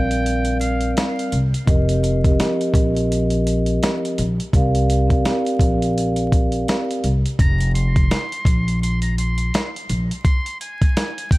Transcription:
Already playing: upright bass A#1, vibraphone G3 C4 A#4 D5 F5, muted trumpet G5
0.11 closed hi-hat
0.26 closed hi-hat
0.45 closed hi-hat
0.60 muted trumpet F5, closed hi-hat
0.81 closed hi-hat
0.97 snare, closed hi-hat
1.19 closed hi-hat
1.32 upright bass C2, closed hi-hat
1.54 closed hi-hat
1.65 upright bass F1, vibraphone F3 C4 G4 A#4 D#5, kick, closed hi-hat
1.89 closed hi-hat
2.04 closed hi-hat
2.23 vibraphone F3 C4 G4 A#4 D#5, kick, closed hi-hat
2.40 snare, closed hi-hat
2.61 closed hi-hat
2.74 upright bass A#1, kick, closed hi-hat
2.97 closed hi-hat
3.12 closed hi-hat
3.30 closed hi-hat
3.47 closed hi-hat
3.66 closed hi-hat
3.83 snare, closed hi-hat
4.05 closed hi-hat
4.18 upright bass A#1, closed hi-hat
4.40 closed hi-hat
4.53 upright bass C2, vibraphone C4 G4 A#4 D5 F5, kick, closed hi-hat
4.75 closed hi-hat
4.90 closed hi-hat
5.07 vibraphone C4 G4 A#4 D5 F5, kick, closed hi-hat
5.25 snare, closed hi-hat
5.46 closed hi-hat
5.59 upright bass A#1, kick, closed hi-hat
5.82 closed hi-hat
5.98 closed hi-hat
6.16 closed hi-hat
6.32 kick, closed hi-hat
6.52 closed hi-hat
6.68 snare, closed hi-hat
6.91 closed hi-hat
7.04 upright bass C2, closed hi-hat
7.26 closed hi-hat
7.39 upright bass F1, muted trumpet A#5, kick, closed hi-hat
7.60 closed hi-hat
7.75 muted trumpet C6, closed hi-hat
7.96 kick, closed hi-hat
8.11 snare, closed hi-hat
8.32 closed hi-hat
8.45 upright bass A#1, kick, closed hi-hat
8.68 closed hi-hat
8.82 muted trumpet C6, closed hi-hat
9.02 muted trumpet A#5, closed hi-hat
9.18 muted trumpet C6, closed hi-hat
9.38 closed hi-hat
9.54 snare, closed hi-hat
9.76 closed hi-hat
9.89 upright bass A#1, closed hi-hat
10.11 closed hi-hat
10.25 muted trumpet C6, kick, closed hi-hat
10.46 closed hi-hat
10.61 muted trumpet G#5, closed hi-hat
10.82 kick, closed hi-hat
10.97 snare, closed hi-hat
11.18 closed hi-hat
11.31 muted trumpet G5, kick, closed hi-hat

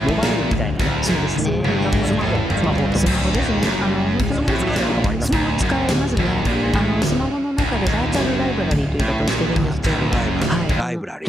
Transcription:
Already playing: picked electric bass A1, distorted electric guitar A2
0.09 kick
0.22 picked electric bass A#1, distorted electric guitar A#2, snare, crash
0.51 picked electric bass D1, distorted electric guitar D2, kick
0.79 picked electric bass D1, distorted electric guitar D2, kick, snare
1.08 picked electric bass F#1, distorted electric guitar F#2, snare
1.36 picked electric bass D1, distorted electric guitar D2, high tom
1.64 picked electric bass G1, distorted electric guitar G2, high tom
1.92 kick, mid tom
2.07 mid tom
2.21 picked electric bass A1, distorted electric guitar A2, mid tom
2.35 mid tom
2.50 picked electric bass G1, distorted electric guitar G2, mid tom
2.64 floor tom
2.78 floor tom
2.92 floor tom
3.06 picked electric bass D1, distorted electric guitar D2, kick, crash
3.35 picked electric bass D#1, distorted electric guitar D#2, kick
3.63 picked electric bass F#1, distorted electric guitar F#2, snare, crash
4.20 picked electric bass D1, distorted electric guitar D2, kick, crash
4.48 picked electric bass A1, distorted electric guitar A2, kick
4.76 picked electric bass A#1, distorted electric guitar A#2, snare, crash
5.04 picked electric bass D1, distorted electric guitar D2, kick
5.32 picked electric bass D1, distorted electric guitar D2, kick, crash
5.61 picked electric bass F#1, distorted electric guitar F#2, kick
5.89 picked electric bass D1, distorted electric guitar D2, snare, crash
6.17 picked electric bass D#1, distorted electric guitar D#2, kick
6.45 picked electric bass A#1, distorted electric guitar A#2, kick, crash
6.73 picked electric bass A1, distorted electric guitar A2, kick
7.02 picked electric bass D1, distorted electric guitar D2, snare, crash
7.58 picked electric bass D1, distorted electric guitar D2, kick, crash
7.87 picked electric bass D#1, distorted electric guitar D#2, kick
8.14 picked electric bass F#1, distorted electric guitar F#2, snare, crash
8.71 picked electric bass D1, distorted electric guitar D2, kick, crash
9.00 picked electric bass A1, distorted electric guitar A2, kick
9.28 picked electric bass A#1, distorted electric guitar A#2, snare, crash
9.56 picked electric bass D1, distorted electric guitar D2, kick
9.84 picked electric bass D1, distorted electric guitar D2, kick, crash
10.13 picked electric bass F#1, distorted electric guitar F#2, kick
10.41 picked electric bass D1, distorted electric guitar D2, snare, crash
10.69 picked electric bass D#1, distorted electric guitar D#2, kick

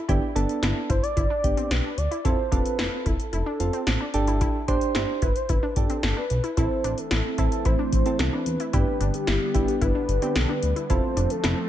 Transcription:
0.09 analog synth bass G1, synth keys B3 D4 G4, synth arpeggio sound E4, kick, closed hi-hat
0.35 analog synth bass G1, synth keys B3 D4 A4, synth arpeggio sound D4, closed hi-hat
0.49 closed hi-hat
0.63 analog synth bass G1, synth arpeggio sound E4, snare, closed hi-hat
0.90 analog synth bass G1, synth arpeggio sound E4, soft synth lead C5, kick, closed hi-hat
1.03 soft synth lead D5, closed hi-hat
1.17 analog synth bass G1, synth arpeggio sound E4, soft synth lead D5, kick, closed hi-hat
1.30 synth arpeggio sound D4
1.44 analog synth bass G1, synth keys B3 D4 G4, kick, closed hi-hat
1.57 synth arpeggio sound C4, closed hi-hat
1.71 analog synth bass B1, soft synth lead B4, snare, closed hi-hat
1.84 synth arpeggio sound D4
1.98 analog synth bass D2, soft synth lead D5, closed hi-hat
2.11 synth arpeggio sound E4, closed hi-hat
2.25 analog synth bass F1, synth keys C4 F4 A4, synth arpeggio sound E4, soft synth lead C5, kick, closed hi-hat
2.52 analog synth bass F1, synth keys C4 F4 A4, synth arpeggio sound D4, soft synth lead B4, kick, closed hi-hat
2.66 closed hi-hat
2.78 analog synth bass F1, synth arpeggio sound E4, snare, closed hi-hat
3.06 analog synth bass F1, synth arpeggio sound E4, soft synth lead A4, kick, closed hi-hat
3.20 closed hi-hat
3.33 analog synth bass F1, synth arpeggio sound E4, soft synth lead A4, closed hi-hat
3.46 synth arpeggio sound D4
3.60 analog synth bass F1, synth keys C4 F4 A4, closed hi-hat
3.73 synth arpeggio sound C4, closed hi-hat
3.87 analog synth bass A1, snare, closed hi-hat
4.00 synth arpeggio sound D4
4.14 analog synth bass G1, synth keys D4 G4 A4, closed hi-hat
4.27 synth arpeggio sound E4, closed hi-hat
4.41 synth arpeggio sound E4, kick, closed hi-hat
4.68 analog synth bass G1, synth keys D4 G4 C5, synth arpeggio sound D4, kick, closed hi-hat
4.81 closed hi-hat
4.95 analog synth bass G1, synth arpeggio sound E4, snare, closed hi-hat
5.22 analog synth bass G1, synth arpeggio sound E4, soft synth lead B4, kick, closed hi-hat
5.36 soft synth lead C5, closed hi-hat
5.49 analog synth bass G1, synth arpeggio sound E4, soft synth lead B4, kick, closed hi-hat
5.63 synth arpeggio sound D4
5.76 analog synth bass G1, synth keys D4 G4 A4, soft synth lead A4, kick, closed hi-hat
5.90 synth arpeggio sound C4, closed hi-hat
6.03 analog synth bass G1, soft synth lead A4, snare, closed hi-hat
6.17 synth arpeggio sound D4, soft synth lead B4
6.30 analog synth bass B1, closed hi-hat
6.44 synth arpeggio sound E4, closed hi-hat
6.57 analog synth bass A1, analog synth pad E3 A3 C4, synth keys C4 E4 A4, synth arpeggio sound E4, soft synth lead C5, kick, closed hi-hat
6.84 analog synth bass A1, synth arpeggio sound D4, closed hi-hat
6.98 soft synth lead A4, closed hi-hat
7.11 analog synth bass A1, synth arpeggio sound E4, snare, closed hi-hat
7.38 analog synth bass A1, synth keys C4 E4 A4, synth arpeggio sound E4, kick, closed hi-hat
7.52 soft synth lead A4, closed hi-hat
7.65 analog synth bass A1, synth arpeggio sound E4, soft synth lead C5, kick, closed hi-hat
7.79 synth arpeggio sound D4
7.92 analog synth bass A1, kick, closed hi-hat
8.06 synth arpeggio sound C4, synth keys C4 E4 A4, closed hi-hat
8.19 analog synth bass C2, soft synth lead A4, snare, closed hi-hat
8.33 synth arpeggio sound D4, soft synth lead B4
8.46 analog synth bass E2, closed hi-hat
8.60 synth arpeggio sound E4, closed hi-hat
8.73 analog synth bass G1, analog synth pad D3 G3 B3, synth keys B3 D4 G4, synth arpeggio sound E4, soft synth lead B4, kick, closed hi-hat
9.00 analog synth bass G1, synth arpeggio sound D4, closed hi-hat
9.14 soft synth lead G4, closed hi-hat
9.27 analog synth bass G1, synth arpeggio sound E4, snare, closed hi-hat
9.54 analog synth bass G1, synth keys B3 D4 G4, synth arpeggio sound E4, kick, closed hi-hat
9.68 soft synth lead G4, closed hi-hat
9.81 analog synth bass G1, synth arpeggio sound E4, soft synth lead B4, kick, closed hi-hat
9.95 synth arpeggio sound D4
10.09 analog synth bass G1, closed hi-hat
10.22 synth keys B3 D4 G4, synth arpeggio sound C4, closed hi-hat
10.36 analog synth bass B1, soft synth lead A4, snare, closed hi-hat
10.49 synth arpeggio sound D4, soft synth lead B4
10.63 analog synth bass D2, closed hi-hat
10.76 synth arpeggio sound E4, closed hi-hat
10.90 analog synth bass F1, analog synth pad F3 A3 C4, synth keys C4 F4 A4, synth arpeggio sound E4, soft synth lead C5, kick, closed hi-hat
11.17 analog synth bass F1, synth arpeggio sound D4, closed hi-hat
11.30 soft synth lead A4, closed hi-hat
11.44 analog synth bass F1, synth arpeggio sound E4, snare, closed hi-hat

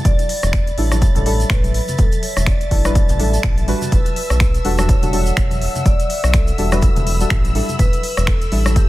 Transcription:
Already playing: ambient pad E5 B5, analog synth pad A6
0.05 analog synth bass A1, vibraphone D5, kick, closed hi-hat, high conga, shaker
0.19 closed hi-hat, shaker
0.29 open hi-hat
0.43 analog synth bass E1, cross-stick, closed hi-hat, high conga, shaker
0.53 finger snap, kick, closed hi-hat, shaker
0.67 closed hi-hat, shaker
0.77 analog synth bass A1, synth stab G3 D4 E4 A4, vibraphone C#5, open hi-hat
0.91 synth stab G3 D4 E4 A4, cross-stick, closed hi-hat, high conga, shaker
1.02 kick, closed hi-hat, shaker
1.15 analog synth bass A1, synth stab G3 D4 E4 A4, closed hi-hat, low conga, shaker
1.25 synth stab G3 D4 E4 A4, open hi-hat, high conga
1.40 closed hi-hat, shaker
1.50 analog synth bass A1, vibraphone B4, finger snap, kick, closed hi-hat, shaker
1.64 closed hi-hat, high conga, shaker
1.74 ambient pad A5, open hi-hat
1.88 closed hi-hat, low conga, shaker
1.98 analog synth bass A1, vibraphone A4, kick, closed hi-hat, high conga, shaker
2.12 closed hi-hat, shaker
2.23 vibraphone C#5, open hi-hat
2.37 analog synth bass E1, cross-stick, high conga, shaker
2.46 vibraphone D5, finger snap, kick, closed hi-hat, shaker
2.61 closed hi-hat, shaker
2.71 analog synth bass A1, synth stab G3 D4 E4 A4, kick, open hi-hat
2.85 synth stab G3 D4 E4 B4, cross-stick, high conga, shaker
2.95 kick, closed hi-hat, shaker
3.09 analog synth bass A1, closed hi-hat, low conga, shaker
3.19 synth stab G3 D4 E4 A4, open hi-hat, high conga
3.33 closed hi-hat, shaker
3.43 analog synth bass A1, finger snap, kick, closed hi-hat
3.58 closed hi-hat, high conga, shaker
3.67 synth stab G3 D4 F#4 B4, open hi-hat
3.82 closed hi-hat, low conga, shaker
3.92 analog synth bass E1, vibraphone B4, ambient pad F#5, analog synth pad E6, kick, closed hi-hat, high conga, shaker
4.06 closed hi-hat, shaker
4.16 vibraphone B4, open hi-hat
4.30 analog synth bass B1, cross-stick, high conga, shaker
4.40 finger snap, kick, closed hi-hat, shaker
4.54 closed hi-hat, shaker
4.64 analog synth bass E1, synth stab G3 D4 F#4 A4, open hi-hat
4.78 synth stab G3 D4 F#4 A4, cross-stick, closed hi-hat, high conga, shaker
4.89 vibraphone C#5, kick, closed hi-hat, shaker
5.02 analog synth bass E1, synth stab G3 D4 F#4 A4, closed hi-hat, low conga, shaker
5.12 synth stab G3 D4 F#4 A4, vibraphone C#5, open hi-hat, high conga
5.26 closed hi-hat, shaker
5.37 analog synth bass E1, finger snap, kick, closed hi-hat, shaker
5.51 closed hi-hat, high conga, shaker
5.62 open hi-hat
5.75 closed hi-hat, low conga, shaker
5.85 analog synth bass E1, vibraphone D5, ambient pad B5, kick, closed hi-hat, high conga, shaker
6.00 closed hi-hat, shaker
6.10 open hi-hat
6.23 analog synth bass B1, cross-stick, closed hi-hat, high conga, shaker
6.34 vibraphone A4, finger snap, kick, closed hi-hat, shaker
6.47 closed hi-hat, shaker
6.58 analog synth bass E1, synth stab G3 D4 F#4 A4, open hi-hat
6.72 synth stab G3 D4 F#4 B4, cross-stick, closed hi-hat, high conga, shaker
6.82 kick, closed hi-hat, shaker
6.96 analog synth bass E1, closed hi-hat, low conga, shaker
7.06 open hi-hat, high conga
7.20 synth stab G3 D4 F#4 A4, closed hi-hat, shaker
7.30 analog synth bass A1, finger snap, kick, closed hi-hat, shaker
7.45 closed hi-hat, high conga, shaker
7.55 synth stab G3 D4 E4 A4, open hi-hat
7.69 closed hi-hat, low conga, shaker
7.79 analog synth bass A1, vibraphone B4, kick, closed hi-hat, high conga, shaker
7.93 closed hi-hat, shaker
8.03 vibraphone B4, open hi-hat
8.17 analog synth bass E1, cross-stick, high conga, shaker
8.27 vibraphone A4, finger snap, kick, closed hi-hat, shaker
8.41 closed hi-hat, shaker
8.51 analog synth bass A1, synth stab G3 D4 E4 A4, open hi-hat
8.65 synth stab G3 D4 E4 A4, cross-stick, closed hi-hat, high conga, shaker
8.76 vibraphone G4, kick, closed hi-hat, shaker

